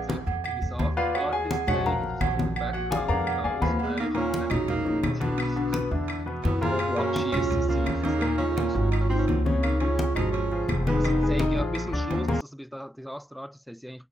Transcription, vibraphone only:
3.66 A#3
3.83 B3
4.00 D#4
4.16 F4
4.51 F#4
4.68 D#4
5.21 D4
6.44 E4
6.62 G#4
6.97 F#4
7.33 F4
7.68 C#4
8.04 D#4
8.39 F4
9.02 F4
9.11 D#4
9.18 F4
9.27 A#3
9.45 C4
9.64 D#4
9.80 F4
10.16 F#4
10.33 F4
10.87 D#4
12.11 A#3
12.28 B3

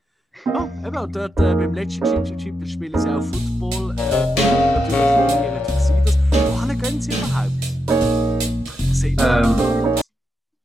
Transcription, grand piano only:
0.46 C4 F4 A#4 D#5
1.37 A#3 D#4 G#4 A#4
2.01 A#3 D#4 G#4 C#5
2.94 A#3 D#4 G#4 A#4
4.51 C4 F4 A#4 D#5
5.16 G#3 C#4 G4 C5
6.32 A#3 D#4 G#4 C#5
7.88 A#3 D#4 G#4 C#5
9.19 C4 F4 A#4 D#5
9.58 A3 D4 G4 C5
9.84 A#3 D#4 G#4 C#5

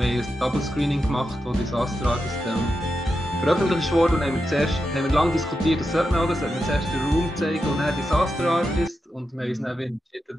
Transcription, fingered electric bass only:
0.03 C2
0.28 C2
0.54 C2
0.78 C2
1.04 A2
1.29 C2
1.54 C2
1.79 C2
2.04 F1
2.56 F1
2.82 F1
3.07 F1
3.32 F2
3.58 C2
3.84 F1
4.09 F1
4.34 F2
4.59 F1
5.10 F1
5.60 F1
5.85 A1
6.11 G1
6.61 G1
6.87 G1
7.12 G1
7.38 G2
7.63 D2
7.88 B1
8.13 C2
8.39 C3
8.64 C2

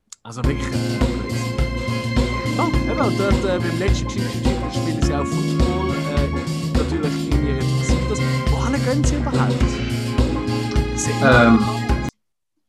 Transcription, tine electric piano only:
0.44 C#3 G#3 A#3 C4 F4
0.71 C#3 G#3 A#3 C4 F4
2.44 C#3 G#3 A#3 C4 D#4
2.72 C#3 G#3 A#3 C4 F4
3.00 C#3 G#3 A#3 C4 F4
4.45 G5
4.62 F5
4.74 C#3 G#3 A#3 C4 F4 C#5
5.02 D#3 G#3 A#3 C#4 F4
5.31 D#3 G#3 A#3 C#4 F4
7.03 D#3 G#3 A#3 C#4 F4
7.31 D#3 G3 A#3 C4 G4
7.60 D#3 G3 A#3 C4 G4
9.31 D#3 G3 A#3 C4 G4
9.60 C#3 G#3 A#3 C4 F4
10.17 C#3 G#3 A#3 C4 D#4
11.89 C#3 G#3 A#3 C4 F4

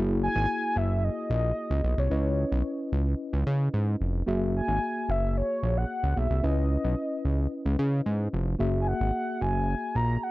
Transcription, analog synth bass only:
Already playing: F#1
0.36 G#1
0.76 F#1
1.30 A#1
1.70 C#2
1.84 B1
1.98 C2
2.11 C#2
2.52 B1
2.92 C#2
3.33 C#2
3.47 C#3
3.74 G#2
4.01 F1
4.28 F#1
4.68 G#1
5.09 F#1
5.63 A#1
6.03 C#2
6.17 B1
6.30 C2
6.44 C#2
6.84 B1
7.25 C#2
7.65 C#2
7.79 C#3
8.06 G#2
8.33 F1
8.60 F#1
9.00 G#1
9.41 F#1
9.95 A#1

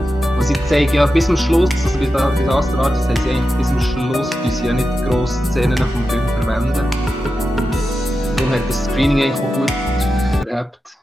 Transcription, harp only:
Already playing: B3 E4 G4 B4 D5
0.23 D5
0.40 B4
0.87 D5
1.20 E4
1.38 B3
1.86 G4
2.18 D5
2.36 B4
2.83 D#5
3.16 D#4
3.34 B3
3.81 F#4
4.14 D#5
4.32 B4
4.79 D#5
5.12 E4
5.29 B3
5.76 G4
6.09 D5
6.27 B4
6.74 D4
7.07 E4
7.25 E4
7.72 E4
8.37 D4
8.88 F#4
9.02 E4
9.21 B4
9.53 D4
9.68 E4
10.33 D4

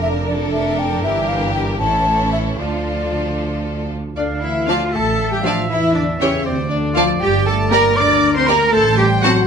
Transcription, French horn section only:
4.16 D3
4.44 E3
4.71 F3
4.93 A3
5.33 G3
5.46 F3
5.69 E3
5.97 D3
6.21 C#3
6.49 C3
6.70 D3
6.97 F3
7.22 G3
7.49 A3
7.73 A#3
7.99 D4
8.37 C4
8.47 A#3
8.72 A3
8.97 G3
9.23 F#3

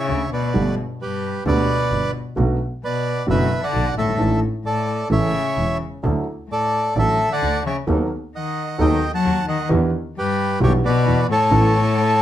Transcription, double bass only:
0.09 D2
0.55 G1
1.46 D2
1.92 G1
2.37 B1
3.29 F#1
3.74 B1
3.97 G1
4.19 A1
5.11 A1
5.58 E1
6.04 D2
6.96 A1
7.42 D2
7.88 D#2
8.80 D#2
9.25 D#2
9.70 E2
10.61 B1
11.06 E2
11.51 A1

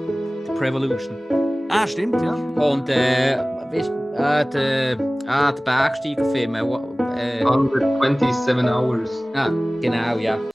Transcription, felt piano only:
Already playing: E3 G#4
0.08 G#3
0.48 E4
0.90 B4
1.30 C#4 E4
1.74 G#3
2.13 E3 B3
2.57 B3
2.96 B3 F#4
3.38 E5
3.76 G#3 F#4
4.19 B3
4.56 A3
4.99 C#4
5.39 A4
5.80 E5
6.17 C#4 A4
6.61 C#4
6.99 B3
7.41 C#4 A4
7.80 C#4 E5
8.21 B3 B5
8.63 A3 D#5
9.04 A4
9.45 E3 G#3
9.87 B3
10.28 G#4

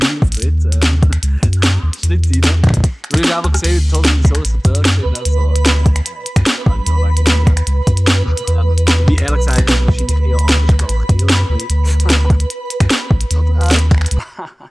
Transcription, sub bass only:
0.22 A1
0.42 D#2
1.23 C#2
1.43 F#2
1.83 D#2
2.03 E2
3.44 D2
3.64 D2
4.45 A1
4.65 F#2
5.05 D2
5.25 D2
6.36 F#2
6.66 A1
6.87 D#2
7.67 C#2
7.87 F#2
8.27 D#2
8.48 E2
9.28 B1
10.09 D2
10.89 A1
11.09 F#2
11.49 D2
11.70 D2
12.80 F#2
13.11 A1
13.31 D#2
14.11 C#2

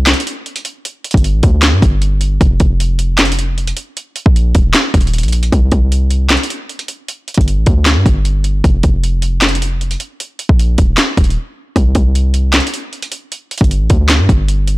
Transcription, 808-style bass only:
Already playing: C2
1.14 G1
1.34 A1
1.43 D2
1.73 G2
1.82 G1
2.41 F1
2.60 F1
4.26 A#1
4.55 D#1
4.94 D#1
5.23 A#1
5.52 C2
5.72 C2
7.38 G1
7.57 A1
7.67 D2
7.96 G2
8.06 G1
8.64 F1
8.84 F1
10.49 A#1
10.78 D#1
11.17 D#1
11.76 C2
11.95 C2
13.61 G1
13.80 A1
13.90 D2
14.19 G2
14.29 G1

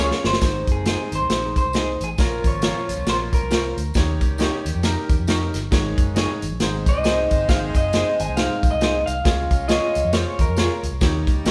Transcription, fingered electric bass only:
0.24 G1
0.42 G#1
0.67 F#1
1.12 G#1
1.21 C2
1.30 A#1
1.66 C2
2.01 A1
2.18 A#1
2.44 G#1
2.89 A#1
2.98 C2
3.06 A#1
3.42 C2
3.77 D2
3.95 D#2
4.21 C#2
4.65 D#2
4.75 F2
5.10 D#2
5.19 F2
5.54 G1
5.72 G#1
5.98 F#1
6.43 G#1
6.51 A#1
6.60 G#1
6.86 A#1
6.96 C2
7.31 G1
7.49 G#1
7.75 F#1
8.20 G#1
8.28 C2
8.63 A#1
8.73 C2
9.08 C2
9.25 C#2
9.51 C2
9.96 C#2
10.04 F2
10.39 D#2
10.48 F2
10.83 C#2
10.91 C2
11.01 D#2
11.27 C#2
11.45 A#1

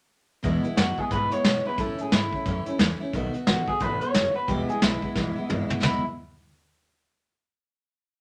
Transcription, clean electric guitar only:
0.77 F#4
0.98 G#4
1.12 B4
1.32 C#5
1.67 B4
1.79 A4
2.01 G#4
2.13 E4
3.47 F#4
3.68 G#4
3.81 B4
4.01 C#5
4.36 B4
4.48 G4
4.69 G#4
4.82 E4
5.83 E4

